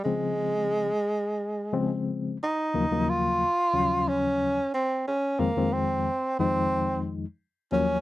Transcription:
<<
  \new Staff \with { instrumentName = "Tenor saxophone" } { \time 4/4 \key des \major \tempo 4 = 90 aes2. r8 ees'8~ | \key ees \dorian ees'8 f'4. des'4 c'8 des'8 | bes8 c'4 c'4 r4 des'8 | }
  \new Staff \with { instrumentName = "Reed electric piano" } { \clef bass \time 4/4 \key des \major <des f aes c'>4~ <des f aes c'>16 r4 r16 <des f aes c'>4 r8 | \key ees \dorian <ees, des f ges bes>16 <ees, des f ges bes>8. r8 <ees, des f ges des'>4~ <ees, des f ges des'>16 r4 r16 | <f, ees f aes c'>16 <f, ees f aes c'>8. r8 <f, ees f aes ees'>4~ <f, ees f aes ees'>16 r8. <ees, f ges bes des'>8 | }
>>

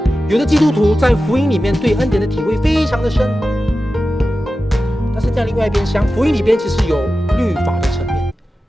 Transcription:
<<
  \new Staff \with { instrumentName = "Upright piano" } { \time 4/4 \key aes \major \tempo 4 = 116 g'2. r4 | aes'8 bes'8. ees''8. ees''8 c''4 bes'8 | bes'8 c''8 bes'2~ bes'8 r8 | aes'8 bes'8. ees''8. ees''8 f''4 g''8 | }
  \new Staff \with { instrumentName = "Upright piano" } { \time 4/4 \key aes \major << { r1 | r1 | r2 r8 bes''16 aes''16 g''8 f''8 | r1 | } \\ { <g bes ees' bes'>8 <g bes ees' bes'>4. <g bes ees' bes'>2 | <aes bes ees' bes'>2 <aes bes ees' bes'>2 | <g bes ees' bes'>2 <g bes ees' bes'>4. <aes c' f' c''>8~ | <aes c' f' c''>4. r8 <aes c' f' ees''>2 | } >> }
  \new Staff \with { instrumentName = "Nylon-string guitar" } { \time 4/4 \key aes \major <ees g'>8 bes8 g8 g'8 ees4 g8 ees'8 | <aes aes'>4 bes8 bes8 aes8 ees'8 bes8 bes8 | <g, g'>4 g8 bes8 g,8 ees'8 g8 f8 | <f aes'>4 c'8 c'8 f8 f'8 c'8 c'8 | }
  \new Staff \with { instrumentName = "Harmonium" } { \clef bass \time 4/4 \key aes \major <ees g bes g'>1 | r1 | r1 | r1 | }
  \new Staff \with { instrumentName = "Fingered electric bass" } { \clef bass \time 4/4 \key aes \major ees,8 r16 ees,16 ees8 ees,8 ees8 g,8 g,,16 r16 g,,8 | aes,,8 r16 aes,,16 ees,8 aes,,8 aes,8 aes,,8 aes,,8 f,,8 | g,,8 r16 g,,16 bes,,8 aes,,8 g,,8 f,,8 g,,8 f,,8~ | f,,8 r16 f,,16 c,8 f,8 f,8 f,8 f,,8 f,,8 | }
  \new DrumStaff \with { instrumentName = "Drums" } \drummode { \time 4/4 bd8 tamb8 hc8 tamb8 bd4 r16 sn16 sn16 sn16 | bd4 bd4 bd4 bd4 | bd4 <hc bd>4 bd4 <hc bd>8 bd8 | r4 <hc bd>4 bd4 <hc bd>4 | }
>>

